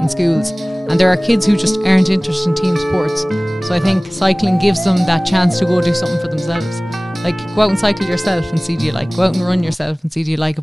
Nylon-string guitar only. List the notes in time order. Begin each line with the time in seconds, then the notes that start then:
0.03 C#3
0.35 A3
0.58 C#4
0.90 E4
1.12 C#3
1.43 E4
1.66 A3
1.99 C#4
2.21 D3
2.52 F3
2.76 D4
3.06 F4
3.29 A2
3.62 F4
3.84 F3
4.17 D4
4.40 A#2
4.72 F3
4.96 D4
5.28 F4
5.49 A#2
5.82 F4
6.05 F3
6.37 D4
6.59 A#2
6.90 F3
7.13 D4
7.45 F3
7.69 D4
8.01 G4
8.11 A4
8.24 F4
8.56 D4
8.78 A#2
9.09 F3
9.35 D4
9.64 F3